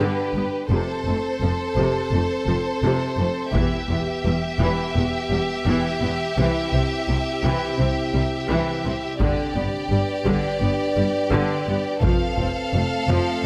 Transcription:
Already playing: D4 G4 B4
0.00 G2 D3
0.34 G1 G2 B3
0.70 F1 F2 C3 C4 A4 C5
1.05 F1 F2 A3
1.41 F1 F2 F3
1.77 F1 F2 C3
2.12 F1 F2 A3
2.47 F1 F2 F3
2.83 F1 F2 C3
3.18 F1 F2 A3
3.53 E1 E2 E3 B3 G4 E5, taiko
3.89 E1 E2 B3
4.24 E1 E2 G3
4.59 E1 E2 E3
4.95 E1 E2 B3
5.30 E1 E2 G3
5.66 E1 E2 E3
6.02 E1 E2 B3
6.37 C2 C3 E3 E4
6.72 C2 C3 C4
7.08 C2 C3 G3
7.43 C2 C3 E3
7.79 C2 C3 C4
8.14 C2 C3 G3
8.49 C2 C3 E3
8.84 C2 C3 C4
9.19 G1 G2 D3 D4 G4 D5, taiko
9.55 G1 G2 B3
9.90 G1 G2 G3 B4
10.25 G1 G2 D3, taiko
10.60 G1 G2 B3
10.96 G1 G2 G3
11.32 G1 G2 D3
11.67 G1 G2 B3
12.02 F1 F2 F3 C4 A4 F5, taiko
12.37 F1 F2 C4
12.73 F1 F2 A3
13.08 F1 F2 F3

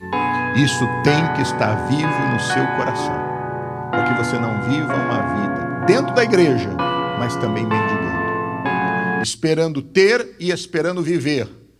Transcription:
Already playing: C#4
0.13 B3 G#5
1.07 D4 G#4 F#5
2.03 D4 G#4 G#5
2.50 F#5
2.98 D4 G#4
3.93 B3 F5
4.89 C#4 F4 C#5
5.82 C#4 F4
6.79 C#4 F4 B5
7.71 A3 A5
8.65 C#4 F#4 G#5

